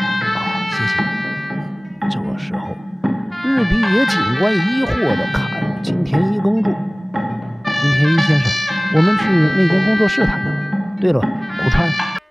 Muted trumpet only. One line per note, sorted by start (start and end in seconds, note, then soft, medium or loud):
0.00 0.23 C5 medium
0.21 0.74 A4 medium
0.73 1.50 G4 medium
3.31 3.60 F4 medium
3.59 3.86 D5 medium
3.84 4.11 C5 medium
4.09 4.33 A4 medium
4.34 4.82 G4 medium
4.86 4.91 G4 medium
4.86 5.00 A4 medium
4.98 5.62 G4 medium
7.66 8.06 D5 medium
8.04 8.17 C5 medium
8.17 8.41 D5 medium
8.43 8.69 D5 loud
8.68 8.94 C5 medium
8.95 9.22 A4 medium
9.20 10.73 G4 medium
11.41 11.51 G4 medium
11.49 11.77 F4 medium
11.75 12.18 D5 loud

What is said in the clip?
哦，谢谢您。”这时候，日比野警官疑惑的看着金田一耕助，金田一先生。我们去那间工作室谈谈吧。对了，古川，